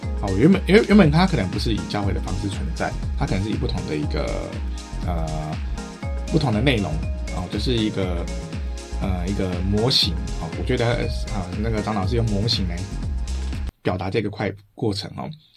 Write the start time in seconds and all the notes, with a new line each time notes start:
Already playing: D#4 F4 G#4 A#4 G#5
0.02 F3 G#3 A#3 C#4 G#4 C5, kick, ride, tambourine, cabasa
0.17 cross-stick, cabasa
0.28 A#1 A#4, open hi-hat, ride, tambourine, muted conga, cabasa
0.42 low conga, cabasa
0.53 kick, snare, ride, tambourine, high conga, cabasa
0.67 muted conga
0.78 open hi-hat, ride, tambourine, cabasa
0.92 A#1, cabasa
1.03 kick, ride, tambourine, cabasa
1.18 cabasa
1.28 A#1, open hi-hat, ride, tambourine, cabasa
1.43 cabasa
1.53 kick, snare, ride, tambourine, cabasa
1.67 A#1, snare
1.78 F3 G#3 A#3 C#4 A#4, cross-stick, open hi-hat, ride, tambourine, cabasa
1.92 snare, cabasa
2.03 F3 G#3 C4 D#4 F4 G#4, kick, ride, tambourine, cabasa
2.17 cross-stick, snare, cabasa
2.27 F1, open hi-hat, ride, tambourine, muted conga, cabasa
2.42 snare, low conga, cabasa
2.53 kick, snare, ride, tambourine, high conga, cabasa
2.66 snare, muted conga
2.78 snare, open hi-hat, ride, tambourine, cabasa
2.92 F1, low conga, cabasa
3.02 kick, ride, tambourine, cabasa
3.18 cabasa
3.27 F1, cross-stick, open hi-hat, ride, tambourine, muted conga, high conga, cabasa
3.42 snare, cabasa
3.53 kick, snare, ride, tambourine, muted conga, cabasa
3.67 F1, snare, high conga
3.77 F3 G#3 C4 D#4 A#4, cross-stick, open hi-hat, ride, tambourine, low conga, cabasa
3.93 cabasa
4.03 F3 G#3 C4 D#4 G#4, kick, ride, tambourine, cabasa
4.17 cross-stick, cabasa
4.27 F1, open hi-hat, ride, tambourine, muted conga, high conga, cabasa
4.42 low conga, cabasa
4.52 kick, snare, ride, tambourine, high conga, cabasa
4.68 muted conga
4.78 open hi-hat, ride, tambourine, cabasa
4.92 F1, cabasa
5.03 kick, ride, tambourine, cabasa
5.18 cabasa
5.28 F1, open hi-hat, ride, tambourine, cabasa
5.42 cross-stick, cabasa
5.53 kick, snare, ride, tambourine, cabasa
5.67 F1, snare
5.77 F3 G#3 C4 D#4 A#4, cross-stick, open hi-hat, ride, tambourine, high conga, cabasa
5.92 snare, cabasa
6.02 F3 G#3 A#3 C#4 G#4 C#5 G#5, kick, ride, tambourine, cabasa
6.17 cross-stick, snare, cabasa
6.27 A#1 D#5, open hi-hat, ride, tambourine, muted conga, cabasa
6.42 snare, low conga, cabasa
6.53 F5, kick, snare, ride, tambourine, high conga, cabasa
6.67 snare, muted conga
6.78 F5, snare, open hi-hat, ride, tambourine, cabasa
6.91 A#1, low conga, cabasa
7.03 D#5, kick, ride, tambourine, cabasa
7.18 cabasa
7.27 A#1 C#5, cross-stick, open hi-hat, ride, tambourine, muted conga, high conga, cabasa
7.42 snare, cabasa
7.52 kick, snare, ride, tambourine, muted conga, cabasa
7.67 A#1, snare, high conga
7.78 F3 G#3 A#3 C#4 A#4, cross-stick, open hi-hat, ride, tambourine, low conga, cabasa
7.93 cabasa
8.03 F3 G#3 A#3 C#4 G#4 C5, kick, ride, tambourine, cabasa
8.17 cross-stick, cabasa
8.28 A#1 C#5, open hi-hat, ride, tambourine, muted conga, cabasa
8.42 low conga, cabasa
8.53 kick, snare, ride, tambourine, high conga, cabasa
8.67 muted conga
8.78 open hi-hat, ride, tambourine, cabasa
8.92 A#1, cabasa
9.03 kick, ride, tambourine, cabasa
9.18 cabasa
9.28 A#1, open hi-hat, ride, tambourine, cabasa
9.43 cabasa
9.53 kick, snare, ride, tambourine, cabasa
9.67 A#1, snare
9.77 F3 G#3 A#3 C#4 A#4, cross-stick, open hi-hat, ride, tambourine, cabasa
9.92 snare, cabasa
10.02 F3 G#3 C4 D#4 G#4, kick, ride, tambourine, cabasa
10.17 cross-stick, snare, cabasa
10.27 F1, open hi-hat, ride, tambourine, muted conga, cabasa
10.41 snare, low conga, cabasa
10.52 C5, kick, snare, ride, tambourine, high conga, cabasa
10.67 snare, muted conga
10.77 snare, open hi-hat, ride, tambourine, cabasa
10.92 F1, snare, tambourine, low conga, cabasa
11.02 D#5, kick, ride, tambourine, cabasa
11.18 cabasa
11.27 F1 C5, cross-stick, open hi-hat, ride, tambourine, muted conga, high conga, cabasa
11.42 snare, cabasa
11.52 kick, snare, ride, tambourine, muted conga, cabasa
11.67 F1, snare, high conga
11.77 F3 G#3 C4 D#4 A#4, cross-stick, snare, open hi-hat, ride, tambourine, low conga, cabasa
11.92 G#4, cabasa
12.02 F3 G#3 C4 D#4 G#4, kick, snare, ride, tambourine, cabasa
12.17 cross-stick, cabasa
12.27 F1, open hi-hat, ride, tambourine, muted conga, cabasa
12.42 low conga, cabasa
12.52 kick, snare, ride, tambourine, high conga, cabasa
12.67 muted conga
12.78 open hi-hat, ride, tambourine, cabasa
12.91 F1, low conga, cabasa
13.03 kick, ride, tambourine, cabasa
13.18 cabasa
13.28 C2, snare, open hi-hat, ride, tambourine, cabasa
13.35 snare, tambourine
13.42 cross-stick, snare, tambourine, cabasa
13.47 snare, tambourine
13.53 D#1, kick, snare, ride, cabasa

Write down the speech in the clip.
哦，原本原原本他可能不是以教会的方式存在，他可能是以不同的一个呃不同的内容哦，就是一个呃一个模型，哦，我觉得啊那个张老师用模型来表达这个块过程哦。